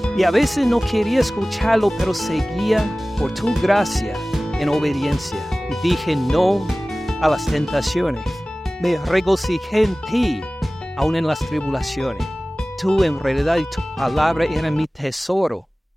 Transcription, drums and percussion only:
0.03 kick loud
0.03 closed hi-hat medium
0.24 open hi-hat medium
0.43 kick loud
0.43 snare loud
0.43 clap medium
0.43 closed hi-hat medium
0.63 open hi-hat medium
0.82 kick loud
0.82 clap medium
0.82 closed hi-hat medium
1.02 open hi-hat medium
1.21 kick loud
1.21 snare loud
1.21 clap medium
1.21 closed hi-hat medium
1.41 open hi-hat medium
1.61 kick loud
1.61 closed hi-hat medium
1.81 open hi-hat medium
2.00 kick loud
2.00 snare loud
2.00 clap medium
2.00 closed hi-hat medium
2.20 open hi-hat medium
2.39 kick loud
2.39 closed hi-hat medium
2.59 open hi-hat medium
2.78 kick loud
2.78 snare loud
2.78 clap medium
2.78 closed hi-hat medium
2.98 open hi-hat medium
3.17 kick loud
3.17 closed hi-hat medium
3.37 open hi-hat medium
3.56 kick loud
3.56 snare loud
3.56 clap medium
3.56 closed hi-hat medium
3.76 open hi-hat medium
3.95 kick loud
3.95 closed hi-hat medium
4.14 open hi-hat medium
4.33 kick loud
4.33 snare loud
4.33 clap medium
4.33 closed hi-hat medium
4.54 kick loud
4.54 open hi-hat medium
4.73 closed hi-hat medium
4.93 open hi-hat medium
5.12 kick loud
5.12 snare loud
5.12 clap medium
5.12 closed hi-hat medium
5.33 open hi-hat medium
5.52 kick loud
5.52 closed hi-hat medium
5.72 open hi-hat medium
5.91 kick loud
5.91 snare loud
5.91 clap medium
5.91 closed hi-hat medium
6.11 open hi-hat medium
6.30 kick loud
6.30 closed hi-hat medium
6.50 open hi-hat medium
6.69 kick loud
6.69 snare loud
6.69 clap medium
6.69 closed hi-hat medium
6.89 open hi-hat medium
7.08 kick loud
7.08 closed hi-hat medium
7.28 open hi-hat medium
7.47 kick loud
7.47 snare loud
7.47 clap medium
7.47 closed hi-hat medium
7.67 open hi-hat medium
7.86 kick loud
7.86 closed hi-hat medium
8.26 kick loud
8.26 snare loud
8.26 closed hi-hat medium
8.65 kick medium
8.65 closed hi-hat medium
9.04 kick medium
9.04 snare medium
9.04 closed hi-hat medium
9.43 kick loud
9.43 closed hi-hat medium
9.83 kick medium
9.83 snare loud
9.83 closed hi-hat medium
10.23 kick medium
10.23 closed hi-hat medium
10.62 kick loud
10.62 snare medium
10.62 closed hi-hat medium
11.01 kick loud
11.01 closed hi-hat medium
11.41 kick medium
11.41 snare loud
11.41 closed hi-hat medium
11.81 kick medium
11.81 closed hi-hat medium
12.19 kick medium
12.19 snare loud
12.19 closed hi-hat medium
12.59 kick loud
12.59 closed hi-hat medium
12.99 kick loud
12.99 snare loud
12.99 closed hi-hat medium
13.38 kick loud
13.38 closed hi-hat medium
13.78 kick medium
13.78 snare soft
13.97 snare medium
14.07 snare medium
14.16 kick loud
14.16 closed hi-hat medium
14.56 kick loud
14.56 snare loud
14.56 closed hi-hat medium

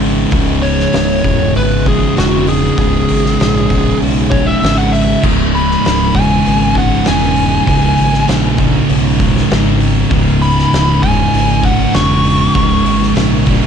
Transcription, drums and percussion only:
0.01 open hi-hat medium
0.31 kick loud
0.31 open hi-hat medium
0.63 open hi-hat medium
0.80 snare soft
0.93 snare loud
0.93 open hi-hat medium
1.24 kick medium
1.24 open hi-hat medium
1.55 open hi-hat medium
1.86 kick medium
1.86 open hi-hat medium
2.17 snare loud
2.17 open hi-hat medium
2.47 open hi-hat medium
2.77 kick loud
2.77 open hi-hat medium
3.09 open hi-hat medium
3.25 snare soft
3.40 snare loud
3.40 open hi-hat medium
3.70 kick medium
3.70 open hi-hat medium
4.02 open hi-hat medium
4.31 kick loud
4.31 open hi-hat medium
4.63 snare loud
4.63 open hi-hat medium
4.94 open hi-hat medium
5.24 kick loud
5.24 crash loud
5.55 open hi-hat medium
5.71 snare soft
5.85 snare loud
5.85 open hi-hat medium
6.15 kick medium
6.15 open hi-hat medium
6.45 open hi-hat medium
6.75 kick medium
6.75 open hi-hat medium
7.05 snare loud
7.05 open hi-hat medium
7.36 open hi-hat medium
7.67 kick loud
7.67 open hi-hat medium
7.97 open hi-hat medium
8.14 snare soft
8.28 snare loud
8.28 open hi-hat medium
8.58 kick medium
8.58 open hi-hat medium
8.89 open hi-hat medium
9.20 kick medium
9.20 open hi-hat medium
9.37 snare soft
9.50 snare loud
9.50 open hi-hat medium
9.80 open hi-hat medium
10.10 kick loud
10.10 open hi-hat medium
10.42 open hi-hat medium
10.59 snare soft
10.73 snare loud
10.73 open hi-hat medium
11.03 kick medium
11.03 open hi-hat medium
11.34 open hi-hat medium
11.64 kick medium
11.64 open hi-hat medium
11.93 snare loud
11.93 open hi-hat medium
12.24 open hi-hat medium
12.55 kick loud
12.55 open hi-hat medium
12.86 open hi-hat medium
13.02 snare soft
13.16 snare loud
13.16 open hi-hat medium
13.46 kick loud
13.46 open hi-hat medium

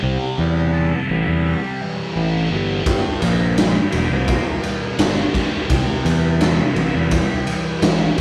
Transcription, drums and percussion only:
2.86 kick loud
2.86 ride medium
3.22 ride medium
3.58 snare loud
3.58 ride loud
3.92 ride medium
4.28 kick loud
4.28 ride medium
4.63 ride medium
4.99 snare loud
4.99 ride loud
5.34 kick medium
5.34 ride medium
5.70 kick loud
5.70 ride medium
6.06 ride medium
6.41 snare loud
6.41 ride loud
6.76 ride medium
7.11 kick loud
7.11 ride medium
7.47 ride medium
7.82 snare loud
7.82 ride loud

